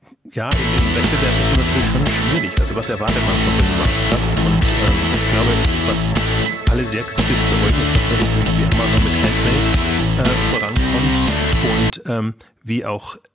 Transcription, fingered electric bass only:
0.53 0.76 A1 medium
0.78 1.02 E2 medium
1.03 1.51 A1 medium
1.55 1.79 E2 medium
1.81 2.05 A1 medium
2.06 2.30 A1 loud
3.08 3.56 A1 loud
3.60 3.83 D2 medium
3.85 4.09 A1 medium
4.11 4.35 A1 medium
4.37 4.60 A1 medium
4.62 4.86 A1 medium
4.88 5.11 E2 loud
5.13 5.61 A1 loud
5.90 6.14 A1 medium
6.15 6.39 A1 loud
7.18 7.65 A1 loud
7.69 7.93 D2 medium
7.95 8.19 A1 medium
8.20 8.44 A1 medium
8.46 8.70 A1 medium
8.72 8.95 A1 medium
8.97 9.21 E2 medium
9.23 9.70 A1 medium
9.74 9.97 E2 loud
9.99 10.23 A1 medium
10.24 10.48 A1 loud
10.76 11.23 C2 loud
11.27 11.51 D2 medium
11.52 11.90 A1 loud

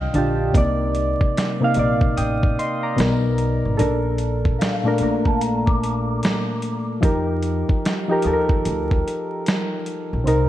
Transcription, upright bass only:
0.15 0.50 A#1 medium
0.55 1.13 C2 medium
1.76 2.12 A#1 medium
2.17 2.53 A1 medium
2.98 3.57 B1 medium
3.65 3.77 G#1 medium
3.80 4.51 A#1 loud
5.01 6.18 A#1 medium
7.03 7.62 F2 medium
8.25 8.61 D#2 medium
8.66 9.01 D2 medium
10.13 10.27 A#1 medium
10.27 10.49 C2 medium

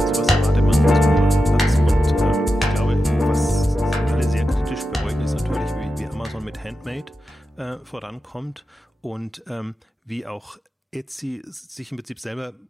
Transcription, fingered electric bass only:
0.29 0.67 G1 medium
0.73 1.11 D2 loud
1.17 1.39 G1 medium
1.46 1.74 G1 medium
1.74 2.13 D2 medium
2.18 2.29 G1 medium
2.62 3.00 G1 medium
3.05 3.44 D2 loud
3.49 3.72 G1 medium
3.78 4.07 G1 medium
4.07 4.46 D2 medium
4.51 4.63 D2 medium
4.95 5.33 D2 loud
5.39 5.77 A1 loud
5.83 6.05 D2 medium
6.12 6.42 D2 medium
6.41 6.79 A1 medium
6.84 6.96 D2 medium
7.28 7.66 D2 medium
7.71 8.10 A1 medium
8.16 8.38 D2 medium
8.45 8.76 D2 medium
8.74 9.12 A1 medium

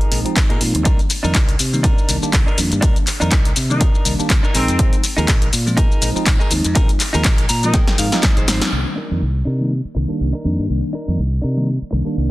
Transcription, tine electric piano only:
0.11 0.23 F3 medium
0.11 0.23 G#3 medium
0.11 0.24 C4 medium
0.11 0.24 D#4 loud
0.25 0.47 F3 medium
0.25 0.47 G#3 medium
0.25 0.47 C4 medium
0.25 0.47 D#4 loud
0.60 0.82 F3 medium
0.60 0.82 G#3 medium
0.60 0.82 C4 medium
0.60 0.82 D#4 medium
0.85 1.08 D#3 medium
0.85 1.08 G3 medium
1.23 1.36 D#3 medium
1.23 1.36 G3 medium
1.23 1.36 A#3 medium
1.23 1.36 D#4 medium
1.73 1.86 D#3 medium
1.73 1.86 G3 medium
1.73 1.86 A#3 medium
1.73 1.86 D#4 medium
2.08 2.20 D#3 medium
2.08 2.20 G3 medium
2.08 2.21 A#3 medium
2.08 2.21 D4 loud
2.22 2.44 D#3 medium
2.22 2.44 G3 medium
2.22 2.44 A#3 medium
2.22 2.44 D4 loud
2.57 2.79 D#3 medium
2.57 2.79 G3 medium
2.57 2.79 A#3 medium
2.57 2.79 D4 medium
3.20 3.33 D#3 medium
3.20 3.33 G3 medium
3.20 3.33 A#3 medium
3.20 3.33 D#4 medium
3.70 3.82 D#3 medium
3.70 3.82 G3 medium
3.70 3.82 A#3 medium
3.70 3.83 D#4 medium
4.05 4.17 D#3 medium
4.05 4.17 G3 medium
4.05 4.17 A#3 medium
4.05 4.17 D4 loud
4.19 4.41 D#3 medium
4.19 4.41 G3 medium
4.19 4.41 A#3 medium
4.19 4.41 D4 loud
4.54 4.76 F3 medium
4.54 4.76 G#3 medium
4.54 4.76 C4 medium
4.54 4.76 D#4 medium
4.79 5.02 G#3 medium
4.79 5.02 C4 medium
4.79 5.02 D#4 medium
5.17 5.30 F3 medium
5.17 5.30 G#3 medium
5.17 5.30 C4 medium
5.17 5.30 F4 medium
5.66 5.79 F3 medium
5.66 5.79 G#3 medium
5.66 5.79 C4 medium
5.66 5.79 F4 medium
6.01 6.14 F3 medium
6.01 6.14 G#3 medium
6.01 6.14 C4 medium
6.01 6.14 D#4 loud
6.15 6.37 F3 medium
6.15 6.37 G#3 medium
6.15 6.38 C4 medium
6.15 6.38 D#4 loud
6.51 6.73 F3 medium
6.51 6.73 G#3 medium
6.51 6.73 C4 medium
6.51 6.73 D#4 loud
6.75 6.98 F3 medium
6.75 6.98 G#3 medium
6.75 6.98 C4 medium
6.75 6.98 D#4 medium
7.14 7.26 F3 medium
7.14 7.27 G#3 medium
7.14 7.27 C4 medium
7.14 7.27 F4 medium
7.63 7.76 F3 medium
7.63 7.76 G#3 medium
7.63 7.76 C4 medium
7.63 7.76 F4 medium
7.98 8.10 F3 medium
7.98 8.11 G#3 medium
7.98 8.11 C4 medium
7.98 8.11 D#4 loud
8.12 8.34 F3 medium
8.12 8.34 G#3 medium
8.12 8.34 C4 medium
8.12 8.35 D#4 loud
8.48 8.69 F3 medium
8.48 8.69 G#3 medium
8.48 8.70 C4 medium
8.48 8.70 D#4 loud
8.72 8.95 D#3 medium
8.72 8.95 G3 medium
8.72 8.95 A#3 medium
8.72 8.95 D4 medium
9.11 9.23 D#3 medium
9.11 9.23 G3 medium
9.11 9.23 A#3 medium
9.11 9.24 D#4 medium
9.60 9.72 D#3 medium
9.60 9.73 G3 medium
9.60 9.73 A#3 medium
9.60 9.73 D#4 medium
9.95 10.07 D#3 medium
9.95 10.07 G3 medium
9.95 10.07 A#3 medium
9.95 10.07 D4 medium
10.08 10.31 D#3 medium
10.08 10.31 G3 medium
10.08 10.31 A#3 medium
10.08 10.31 D4 medium
10.44 10.66 D#3 medium
10.44 10.66 G3 medium
10.44 10.66 A#3 medium
10.44 10.66 D4 medium
10.69 10.91 D#3 medium
10.69 10.92 G3 medium
10.69 10.92 A#3 medium
10.69 10.92 D4 medium
11.07 11.20 D#3 medium
11.07 11.20 G3 medium
11.07 11.20 A#3 medium
11.07 11.20 D#4 medium
11.56 11.69 D#3 medium
11.56 11.69 G3 medium
11.56 11.69 A#3 medium
11.56 11.69 D#4 medium
11.92 12.04 D#3 medium
11.92 12.04 G3 medium
11.92 12.04 A#3 medium
11.92 12.04 D4 medium
12.05 12.27 D#3 medium
12.05 12.28 G3 medium
12.05 12.28 A#3 medium
12.05 12.28 D4 medium

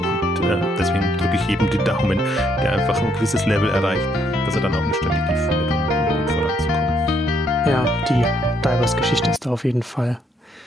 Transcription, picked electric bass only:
0.00 0.15 F2 medium
0.22 0.38 F2 medium
0.41 0.58 F2 medium
0.61 0.77 F3 loud
0.80 0.97 F2 medium
1.00 1.17 F2 medium
1.20 1.36 F2 medium
1.40 1.56 A#1 medium
1.59 1.76 C2 medium
1.78 1.95 C2 medium
1.99 2.15 C2 medium
2.18 2.35 C3 medium
2.38 2.55 C2 medium
2.57 2.74 C2 medium
2.77 2.93 C2 medium
2.96 3.29 G1 medium
3.36 3.52 G1 medium
3.56 3.72 G1 medium
3.75 3.96 G2 medium
3.95 4.11 C2 medium
4.15 4.31 C2 medium
4.34 4.50 C2 medium
4.53 4.70 C2 medium
4.72 4.89 D#2 loud
5.01 5.10 D#2 medium
5.11 5.28 D#2 loud
5.30 5.47 D#2 loud
5.50 5.67 D#2 medium
5.69 5.86 D#2 loud
5.89 6.06 D2 medium
6.09 6.26 D2 medium
6.29 6.45 D#2 medium
6.59 6.67 D#2 medium
6.68 6.85 D#2 medium
6.88 7.04 D#2 loud
7.08 7.24 D#2 medium
7.27 7.43 D#2 loud
7.47 7.63 D2 medium
7.66 7.82 A1 medium
7.85 8.02 A#1 loud
8.14 8.23 A#1 medium
8.24 8.40 A#1 loud
8.44 8.60 A#1 loud
8.64 8.80 A#1 medium
8.84 9.00 A#1 loud
9.04 9.19 A1 medium
9.23 9.36 A1 medium

